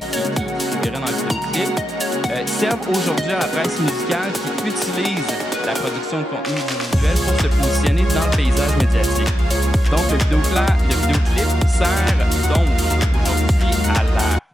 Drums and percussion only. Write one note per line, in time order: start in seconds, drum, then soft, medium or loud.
0.01 open hi-hat medium
0.01 shaker soft
0.13 open hi-hat loud
0.13 shaker medium
0.25 closed hi-hat soft
0.25 shaker soft
0.36 kick loud
0.36 closed hi-hat medium
0.36 shaker soft
0.48 closed hi-hat soft
0.48 shaker soft
0.60 open hi-hat loud
0.60 shaker medium
0.72 closed hi-hat soft
0.72 shaker soft
0.83 kick loud
0.83 closed hi-hat medium
0.83 shaker soft
0.95 closed hi-hat soft
0.95 shaker soft
1.07 open hi-hat loud
1.07 shaker medium
1.18 closed hi-hat soft
1.18 shaker soft
1.30 kick loud
1.30 closed hi-hat medium
1.30 shaker soft
1.42 closed hi-hat soft
1.42 shaker soft
1.54 open hi-hat loud
1.54 shaker medium
1.65 closed hi-hat soft
1.65 shaker soft
1.77 kick loud
1.77 closed hi-hat medium
1.77 shaker soft
1.89 closed hi-hat soft
1.89 shaker soft
2.00 open hi-hat loud
2.00 shaker medium
2.12 closed hi-hat soft
2.12 shaker soft
2.24 kick loud
2.24 open hi-hat medium
2.24 shaker soft
2.36 closed hi-hat soft
2.36 shaker soft
2.47 open hi-hat loud
2.47 shaker medium
2.59 closed hi-hat soft
2.59 shaker soft
2.71 kick loud
2.71 closed hi-hat medium
2.71 shaker soft
2.83 closed hi-hat soft
2.83 shaker soft
2.94 open hi-hat loud
2.94 shaker medium
3.06 closed hi-hat soft
3.06 shaker soft
3.18 kick loud
3.18 closed hi-hat loud
3.18 shaker soft
3.29 closed hi-hat soft
3.29 shaker soft
3.41 kick loud
3.41 open hi-hat loud
3.41 shaker medium
3.53 closed hi-hat soft
3.53 shaker soft
3.64 kick loud
3.64 closed hi-hat medium
3.64 shaker soft
3.76 open hi-hat medium
3.76 shaker soft
3.88 kick loud
3.88 open hi-hat loud
3.88 shaker medium
4.00 closed hi-hat soft
4.00 shaker soft
4.11 kick loud
4.11 closed hi-hat loud
4.11 shaker soft
4.23 closed hi-hat soft
4.23 shaker soft
4.35 kick loud
4.35 open hi-hat loud
4.35 shaker medium
4.47 closed hi-hat soft
4.47 shaker soft
4.58 kick loud
4.58 closed hi-hat medium
4.58 shaker soft
4.70 closed hi-hat soft
4.70 shaker soft
4.82 kick loud
4.82 open hi-hat loud
4.82 shaker medium
4.93 closed hi-hat soft
4.93 shaker soft
5.05 kick loud
5.05 closed hi-hat loud
5.05 shaker soft
5.17 kick medium
5.17 closed hi-hat soft
5.17 shaker soft
5.29 kick loud
5.29 open hi-hat loud
5.29 shaker medium
5.40 kick medium
5.40 closed hi-hat soft
5.40 shaker soft
5.52 kick loud
5.52 closed hi-hat loud
5.52 shaker soft
5.64 kick medium
5.64 closed hi-hat soft
5.64 shaker soft
5.75 kick loud
5.75 open hi-hat loud
5.75 shaker medium
5.87 kick medium
5.87 closed hi-hat soft
5.87 shaker soft
6.46 snare medium
6.58 snare medium
6.69 snare medium
6.81 snare medium
6.93 kick loud
6.93 closed hi-hat loud
6.93 crash loud
6.93 shaker soft
7.04 closed hi-hat soft
7.16 open hi-hat loud
7.16 shaker medium
7.28 closed hi-hat soft
7.28 shaker soft
7.39 kick loud
7.39 clap loud
7.39 closed hi-hat loud
7.39 shaker soft
7.51 open hi-hat medium
7.63 open hi-hat loud
7.63 shaker medium
7.75 closed hi-hat soft
7.75 shaker soft
7.86 kick loud
7.86 closed hi-hat loud
7.86 shaker soft
7.98 closed hi-hat soft
8.10 open hi-hat loud
8.10 shaker medium
8.22 closed hi-hat soft
8.22 shaker soft
8.33 kick loud
8.33 clap loud
8.33 closed hi-hat loud
8.33 shaker soft
8.45 closed hi-hat soft
8.57 open hi-hat loud
8.57 shaker medium
8.68 closed hi-hat soft
8.68 shaker soft
8.80 kick loud
8.80 closed hi-hat loud
8.80 shaker soft
8.92 closed hi-hat soft
9.04 open hi-hat loud
9.04 shaker medium
9.15 closed hi-hat soft
9.15 shaker soft
9.27 kick loud
9.27 clap loud
9.27 closed hi-hat loud
9.27 shaker soft
9.39 closed hi-hat soft
9.51 open hi-hat loud
9.51 shaker medium
9.62 closed hi-hat soft
9.62 shaker soft
9.74 kick loud
9.74 open hi-hat medium
9.74 shaker soft
9.85 clap soft
9.85 closed hi-hat soft
9.97 open hi-hat loud
9.97 shaker medium
10.09 closed hi-hat soft
10.09 shaker soft
10.21 kick loud
10.21 clap loud
10.21 closed hi-hat loud
10.21 shaker soft
10.32 closed hi-hat soft
10.44 open hi-hat loud
10.44 shaker medium
10.56 closed hi-hat soft
10.56 shaker soft
10.68 kick loud
10.68 closed hi-hat medium
10.68 shaker soft
10.79 closed hi-hat soft
10.91 open hi-hat loud
10.91 shaker medium
11.03 closed hi-hat soft
11.03 shaker soft
11.14 kick loud
11.14 clap loud
11.14 closed hi-hat medium
11.14 shaker soft
11.26 open hi-hat medium
11.38 open hi-hat loud
11.38 shaker medium
11.50 closed hi-hat soft
11.50 shaker soft
11.61 kick loud
11.61 closed hi-hat medium
11.61 shaker soft
11.73 closed hi-hat soft
11.85 open hi-hat loud
11.85 shaker medium
11.96 closed hi-hat soft
11.96 shaker soft
12.08 kick loud
12.08 clap loud
12.08 closed hi-hat medium
12.08 shaker soft
12.20 closed hi-hat soft
12.32 open hi-hat loud
12.32 shaker medium
12.43 closed hi-hat soft
12.43 shaker soft
12.55 kick loud
12.55 closed hi-hat medium
12.55 shaker soft
12.67 closed hi-hat soft
12.79 open hi-hat loud
12.79 shaker medium
12.90 closed hi-hat soft
12.90 shaker soft
13.02 kick loud
13.02 clap loud
13.02 closed hi-hat medium
13.02 shaker soft
13.14 closed hi-hat soft
13.25 open hi-hat loud
13.25 shaker medium
13.37 closed hi-hat soft
13.37 shaker soft
13.49 kick loud
13.49 open hi-hat medium
13.49 shaker soft
13.61 clap soft
13.61 closed hi-hat soft
13.72 open hi-hat loud
13.72 shaker medium
13.84 closed hi-hat soft
13.84 shaker soft
13.96 kick loud
13.96 clap loud
13.96 closed hi-hat medium
13.96 shaker soft
14.08 closed hi-hat soft
14.19 open hi-hat loud
14.19 shaker medium
14.31 closed hi-hat soft
14.31 shaker soft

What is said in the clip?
qui, figurait dans le vidéoclip, euh, servent aujourd'hui à la presse musicale qui utilise la production de contenu audiovisuel pour se positionner dans le paysage médiatique. Donc, le, le vidéoclip sert donc aujourd'hui à la